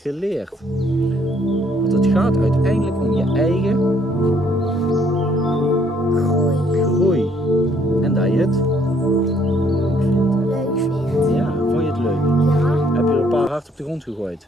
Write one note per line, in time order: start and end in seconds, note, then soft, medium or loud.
0.59 4.03 F2 medium
0.59 4.03 C3 medium
0.59 4.03 G3 medium
0.59 4.03 E4 medium
0.59 10.98 A4 medium
4.06 7.51 G2 medium
4.06 7.51 D3 medium
4.06 7.51 A#3 medium
4.06 7.51 F4 medium
7.54 10.99 F2 medium
7.54 10.99 C3 medium
7.54 10.99 G3 medium
7.54 10.99 E4 medium
11.02 13.47 G2 medium
11.02 13.47 D3 medium
11.02 13.47 A#3 medium
11.02 13.47 F4 medium
11.02 13.47 A4 medium